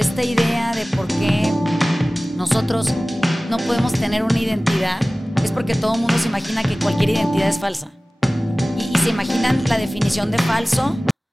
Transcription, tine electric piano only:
0, 0, Header, 1, 2, 480
1, 0, Start_track
1, 0, Key_signature, 0, "minor"
1, 0, Tempo, 714286
1, 1689, Time_signature, 4, 2, 24, 8
1, 7464, End_track
2, 0, Start_track
2, 0, Title_t, "Tine electric piano"
2, 0, Program_c, 0, 4
2, 0, Note_on_c, 0, 45, 91
2, 0, Note_on_c, 0, 50, 89
2, 0, Note_on_c, 0, 55, 83
2, 0, Note_on_c, 0, 60, 102
2, 722, Note_off_c, 0, 45, 0
2, 723, Note_off_c, 0, 50, 0
2, 725, Note_off_c, 0, 55, 0
2, 726, Note_off_c, 0, 60, 0
2, 733, Note_on_c, 0, 45, 90
2, 736, Note_on_c, 0, 53, 82
2, 740, Note_on_c, 0, 60, 84
2, 743, Note_on_c, 0, 62, 101
2, 948, Note_off_c, 0, 45, 0
2, 952, Note_off_c, 0, 53, 0
2, 955, Note_off_c, 0, 60, 0
2, 956, Note_on_c, 0, 45, 89
2, 958, Note_off_c, 0, 62, 0
2, 960, Note_on_c, 0, 53, 80
2, 963, Note_on_c, 0, 60, 77
2, 967, Note_on_c, 0, 62, 94
2, 1634, Note_off_c, 0, 45, 0
2, 1636, Note_off_c, 0, 53, 0
2, 1638, Note_off_c, 0, 60, 0
2, 1640, Note_off_c, 0, 62, 0
2, 1686, Note_on_c, 0, 45, 95
2, 1690, Note_on_c, 0, 55, 88
2, 1693, Note_on_c, 0, 59, 91
2, 1696, Note_on_c, 0, 60, 104
2, 1912, Note_off_c, 0, 45, 0
2, 1913, Note_off_c, 0, 55, 0
2, 1915, Note_off_c, 0, 59, 0
2, 1917, Note_off_c, 0, 60, 0
2, 1933, Note_on_c, 0, 45, 92
2, 1936, Note_on_c, 0, 55, 91
2, 1940, Note_on_c, 0, 59, 86
2, 1944, Note_on_c, 0, 60, 110
2, 2379, Note_off_c, 0, 45, 0
2, 2381, Note_off_c, 0, 55, 0
2, 2382, Note_off_c, 0, 59, 0
2, 2384, Note_off_c, 0, 60, 0
2, 2394, Note_on_c, 0, 45, 94
2, 2397, Note_on_c, 0, 55, 84
2, 2401, Note_on_c, 0, 59, 78
2, 2405, Note_on_c, 0, 60, 103
2, 3297, Note_off_c, 0, 45, 0
2, 3299, Note_off_c, 0, 55, 0
2, 3301, Note_off_c, 0, 59, 0
2, 3303, Note_off_c, 0, 60, 0
2, 3366, Note_on_c, 0, 57, 77
2, 3370, Note_on_c, 0, 55, 70
2, 3373, Note_on_c, 0, 59, 68
2, 3377, Note_on_c, 0, 60, 81
2, 3592, Note_off_c, 0, 57, 0
2, 3594, Note_off_c, 0, 55, 0
2, 3594, Note_on_c, 0, 45, 91
2, 3595, Note_off_c, 0, 59, 0
2, 3595, Note_off_c, 0, 60, 0
2, 3597, Note_on_c, 0, 50, 93
2, 3600, Note_on_c, 0, 55, 86
2, 3603, Note_on_c, 0, 60, 97
2, 4562, Note_off_c, 0, 45, 0
2, 4563, Note_off_c, 0, 50, 0
2, 4565, Note_off_c, 0, 55, 0
2, 4566, Note_off_c, 0, 60, 0
2, 4573, Note_on_c, 0, 45, 88
2, 4577, Note_on_c, 0, 53, 80
2, 4580, Note_on_c, 0, 60, 83
2, 4585, Note_on_c, 0, 62, 99
2, 4790, Note_off_c, 0, 45, 0
2, 4793, Note_off_c, 0, 53, 0
2, 4797, Note_off_c, 0, 60, 0
2, 4798, Note_on_c, 0, 45, 89
2, 4801, Note_off_c, 0, 62, 0
2, 4801, Note_on_c, 0, 53, 82
2, 4805, Note_on_c, 0, 60, 79
2, 4808, Note_on_c, 0, 62, 97
2, 5044, Note_off_c, 0, 45, 0
2, 5045, Note_off_c, 0, 53, 0
2, 5047, Note_off_c, 0, 60, 0
2, 5049, Note_off_c, 0, 62, 0
2, 5527, Note_on_c, 0, 45, 95
2, 5530, Note_on_c, 0, 55, 90
2, 5533, Note_on_c, 0, 59, 96
2, 5537, Note_on_c, 0, 60, 101
2, 5752, Note_off_c, 0, 45, 0
2, 5754, Note_off_c, 0, 55, 0
2, 5755, Note_off_c, 0, 59, 0
2, 5757, Note_off_c, 0, 60, 0
2, 5776, Note_on_c, 0, 45, 91
2, 5779, Note_on_c, 0, 55, 89
2, 5782, Note_on_c, 0, 59, 85
2, 5785, Note_on_c, 0, 60, 108
2, 6220, Note_off_c, 0, 45, 0
2, 6222, Note_off_c, 0, 55, 0
2, 6224, Note_off_c, 0, 59, 0
2, 6225, Note_off_c, 0, 60, 0
2, 6235, Note_on_c, 0, 45, 94
2, 6238, Note_on_c, 0, 55, 85
2, 6242, Note_on_c, 0, 59, 80
2, 6245, Note_on_c, 0, 60, 106
2, 7138, Note_off_c, 0, 45, 0
2, 7139, Note_off_c, 0, 55, 0
2, 7141, Note_off_c, 0, 59, 0
2, 7143, Note_off_c, 0, 60, 0
2, 7207, Note_on_c, 0, 57, 78
2, 7210, Note_on_c, 0, 55, 70
2, 7214, Note_on_c, 0, 59, 69
2, 7218, Note_on_c, 0, 60, 83
2, 7431, Note_off_c, 0, 55, 0
2, 7432, Note_off_c, 0, 57, 0
2, 7433, Note_on_c, 0, 45, 94
2, 7434, Note_off_c, 0, 60, 0
2, 7436, Note_off_c, 0, 59, 0
2, 7436, Note_on_c, 0, 50, 94
2, 7439, Note_on_c, 0, 55, 86
2, 7443, Note_on_c, 0, 60, 101
2, 7464, Note_off_c, 0, 45, 0
2, 7464, Note_off_c, 0, 50, 0
2, 7464, Note_off_c, 0, 55, 0
2, 7464, Note_off_c, 0, 60, 0
2, 7464, End_track
0, 0, End_of_file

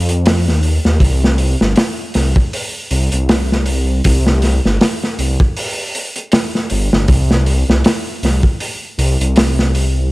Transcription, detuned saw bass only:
0, 0, Header, 1, 2, 480
1, 0, Start_track
1, 0, Key_signature, -3, "minor"
1, 0, Tempo, 759494
1, 635, Time_signature, 4, 2, 24, 8
1, 6391, End_track
2, 0, Start_track
2, 0, Title_t, "Detuned saw bass"
2, 0, Program_c, 0, 39
2, 0, Note_on_c, 0, 41, 98
2, 294, Note_on_c, 0, 39, 78
2, 304, Note_off_c, 0, 41, 0
2, 500, Note_off_c, 0, 39, 0
2, 537, Note_on_c, 0, 39, 101
2, 625, Note_off_c, 0, 39, 0
2, 636, Note_on_c, 0, 36, 89
2, 986, Note_off_c, 0, 36, 0
2, 1017, Note_on_c, 0, 31, 92
2, 1105, Note_off_c, 0, 31, 0
2, 1360, Note_on_c, 0, 36, 98
2, 1478, Note_off_c, 0, 36, 0
2, 1838, Note_on_c, 0, 36, 89
2, 1957, Note_off_c, 0, 36, 0
2, 1975, Note_on_c, 0, 36, 84
2, 2537, Note_off_c, 0, 36, 0
2, 2561, Note_on_c, 0, 36, 96
2, 2908, Note_off_c, 0, 36, 0
2, 2936, Note_on_c, 0, 31, 100
2, 3025, Note_off_c, 0, 31, 0
2, 3277, Note_on_c, 0, 36, 88
2, 3397, Note_off_c, 0, 36, 0
2, 4240, Note_on_c, 0, 31, 96
2, 4358, Note_off_c, 0, 31, 0
2, 4375, Note_on_c, 0, 31, 86
2, 4465, Note_off_c, 0, 31, 0
2, 4480, Note_on_c, 0, 36, 91
2, 4828, Note_off_c, 0, 36, 0
2, 4857, Note_on_c, 0, 36, 96
2, 4945, Note_off_c, 0, 36, 0
2, 5200, Note_on_c, 0, 36, 90
2, 5318, Note_off_c, 0, 36, 0
2, 5675, Note_on_c, 0, 36, 90
2, 5796, Note_off_c, 0, 36, 0
2, 5815, Note_on_c, 0, 36, 84
2, 6377, Note_off_c, 0, 36, 0
2, 6391, End_track
0, 0, End_of_file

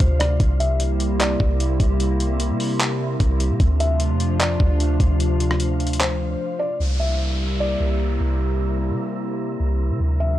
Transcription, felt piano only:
0, 0, Header, 1, 2, 480
1, 0, Start_track
1, 0, Tempo, 400000
1, 480, Time_signature, 4, 2, 24, 8
1, 12458, End_track
2, 0, Start_track
2, 0, Title_t, "Felt piano"
2, 0, Program_c, 0, 0
2, 0, Note_on_c, 0, 72, 89
2, 195, Note_off_c, 0, 72, 0
2, 232, Note_on_c, 0, 74, 90
2, 464, Note_off_c, 0, 74, 0
2, 718, Note_on_c, 0, 76, 79
2, 947, Note_off_c, 0, 76, 0
2, 1444, Note_on_c, 0, 74, 90
2, 2354, Note_off_c, 0, 74, 0
2, 4561, Note_on_c, 0, 76, 88
2, 4788, Note_off_c, 0, 76, 0
2, 5275, Note_on_c, 0, 74, 83
2, 6190, Note_off_c, 0, 74, 0
2, 7198, Note_on_c, 0, 72, 85
2, 7876, Note_off_c, 0, 72, 0
2, 7913, Note_on_c, 0, 74, 90
2, 8144, Note_off_c, 0, 74, 0
2, 8395, Note_on_c, 0, 76, 70
2, 8626, Note_off_c, 0, 76, 0
2, 9122, Note_on_c, 0, 74, 85
2, 10033, Note_off_c, 0, 74, 0
2, 12241, Note_on_c, 0, 76, 81
2, 12458, Note_off_c, 0, 76, 0
2, 12458, End_track
0, 0, End_of_file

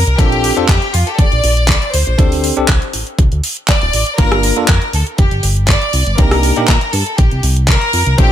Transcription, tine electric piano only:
0, 0, Header, 1, 2, 480
1, 0, Start_track
1, 0, Tempo, 500000
1, 179, Time_signature, 4, 2, 24, 8
1, 7982, End_track
2, 0, Start_track
2, 0, Title_t, "Tine electric piano"
2, 0, Program_c, 0, 4
2, 173, Note_on_c, 0, 60, 84
2, 176, Note_on_c, 0, 62, 77
2, 180, Note_on_c, 0, 65, 78
2, 182, Note_on_c, 0, 69, 96
2, 512, Note_off_c, 0, 60, 0
2, 514, Note_off_c, 0, 62, 0
2, 516, Note_off_c, 0, 65, 0
2, 516, Note_off_c, 0, 69, 0
2, 541, Note_on_c, 0, 60, 87
2, 544, Note_on_c, 0, 62, 80
2, 547, Note_on_c, 0, 65, 78
2, 550, Note_on_c, 0, 69, 94
2, 665, Note_off_c, 0, 60, 0
2, 667, Note_off_c, 0, 62, 0
2, 668, Note_off_c, 0, 65, 0
2, 670, Note_off_c, 0, 69, 0
2, 2091, Note_on_c, 0, 60, 86
2, 2095, Note_on_c, 0, 62, 82
2, 2098, Note_on_c, 0, 67, 79
2, 2101, Note_on_c, 0, 69, 93
2, 2431, Note_off_c, 0, 60, 0
2, 2433, Note_off_c, 0, 62, 0
2, 2434, Note_off_c, 0, 67, 0
2, 2436, Note_off_c, 0, 69, 0
2, 2462, Note_on_c, 0, 60, 81
2, 2465, Note_on_c, 0, 62, 80
2, 2467, Note_on_c, 0, 67, 80
2, 2472, Note_on_c, 0, 69, 93
2, 2585, Note_off_c, 0, 60, 0
2, 2587, Note_off_c, 0, 62, 0
2, 2588, Note_off_c, 0, 67, 0
2, 2590, Note_off_c, 0, 69, 0
2, 4012, Note_on_c, 0, 58, 87
2, 4015, Note_on_c, 0, 62, 79
2, 4017, Note_on_c, 0, 65, 75
2, 4021, Note_on_c, 0, 70, 98
2, 4352, Note_off_c, 0, 58, 0
2, 4353, Note_off_c, 0, 62, 0
2, 4354, Note_off_c, 0, 65, 0
2, 4356, Note_off_c, 0, 70, 0
2, 4380, Note_on_c, 0, 58, 86
2, 4384, Note_on_c, 0, 62, 79
2, 4387, Note_on_c, 0, 65, 76
2, 4391, Note_on_c, 0, 69, 94
2, 4504, Note_off_c, 0, 58, 0
2, 4507, Note_off_c, 0, 62, 0
2, 4508, Note_off_c, 0, 65, 0
2, 4510, Note_off_c, 0, 69, 0
2, 5928, Note_on_c, 0, 58, 89
2, 5932, Note_on_c, 0, 62, 77
2, 5936, Note_on_c, 0, 63, 77
2, 5939, Note_on_c, 0, 67, 96
2, 6270, Note_off_c, 0, 58, 0
2, 6272, Note_off_c, 0, 62, 0
2, 6274, Note_off_c, 0, 63, 0
2, 6275, Note_off_c, 0, 67, 0
2, 6300, Note_on_c, 0, 58, 84
2, 6303, Note_on_c, 0, 62, 78
2, 6307, Note_on_c, 0, 63, 79
2, 6310, Note_on_c, 0, 67, 100
2, 6425, Note_off_c, 0, 58, 0
2, 6426, Note_off_c, 0, 62, 0
2, 6428, Note_off_c, 0, 63, 0
2, 6429, Note_off_c, 0, 67, 0
2, 7851, Note_on_c, 0, 60, 92
2, 7855, Note_on_c, 0, 62, 81
2, 7857, Note_on_c, 0, 65, 84
2, 7860, Note_on_c, 0, 69, 94
2, 7982, Note_off_c, 0, 60, 0
2, 7982, Note_off_c, 0, 62, 0
2, 7982, Note_off_c, 0, 65, 0
2, 7982, Note_off_c, 0, 69, 0
2, 7982, End_track
0, 0, End_of_file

